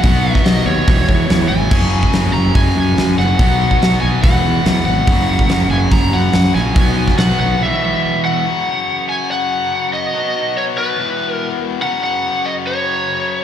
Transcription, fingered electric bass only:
\new Staff \with { instrumentName = "Fingered electric bass" } { \clef bass \time 4/4 \key e \lydian \tempo 4 = 143 b,,4 b,,8 dis,8 e,,8 e,8 e,8 gis,,8 | fis,,4 fis,,8 fis,,8 fis,,8 fis,8 fis,8 fis,,8 | b,,4 b,,8 b,,8 e,,8 e,8 e,8 gis,,8 | fis,,4 fis,,8 fis,,8 fis,,8 fis,8 fis,8 ais,,8 |
b,,4 b,,8 b,,8 r2 | r1 | r1 | r1 | }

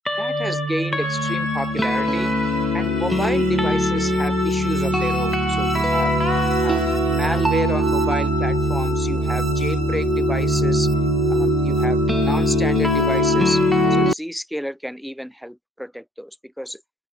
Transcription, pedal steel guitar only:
\new Staff \with { instrumentName = "Pedal steel guitar" } { \time 4/4 \key d \major \tempo 4 = 68 d''4 cis''4 b'2 | a'2 fis'8 e'8 fis'8. r16 | r1 | r2 r8 e'4 fis'8 | }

